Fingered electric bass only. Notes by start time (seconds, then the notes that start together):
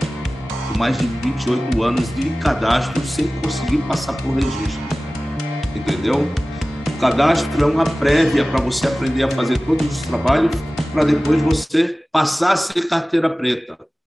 0.01 D2
0.26 C2
0.50 C2
0.75 C2
1.00 C2
1.23 C2
1.49 C3
1.73 C2
1.98 C2
2.22 E2
2.46 C2
2.70 C2
2.96 C2
3.20 C2
3.44 C2
3.68 C2
3.92 C2
4.17 C2
4.42 D2
4.65 D2
4.89 D2
5.14 D2
5.37 D3
5.63 D2
5.86 D2
6.12 F2
6.37 D2
6.61 D2
6.86 D2
7.10 D2
7.35 D2
7.60 D2
7.84 D2
8.09 C2
8.33 C2
8.58 C2
8.81 C2
9.07 C2
9.32 C3
9.55 C2
9.81 C2
10.05 E2
10.29 D2
10.54 D2
10.77 D2
11.00 D2
11.24 D2
11.51 D2